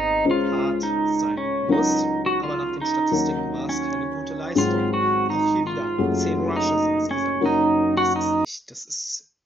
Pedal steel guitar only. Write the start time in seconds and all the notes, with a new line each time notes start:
Already playing: D#4
0.31 F4
0.83 D#4
1.37 C#4
1.73 D#4
2.26 F#4
2.43 F4
2.82 D#4
3.69 C#4
4.58 F4
4.94 F#4
5.30 D#4
5.67 F4
6.56 D#4
7.11 C#4
7.46 D#4
7.97 F#4
8.16 D#4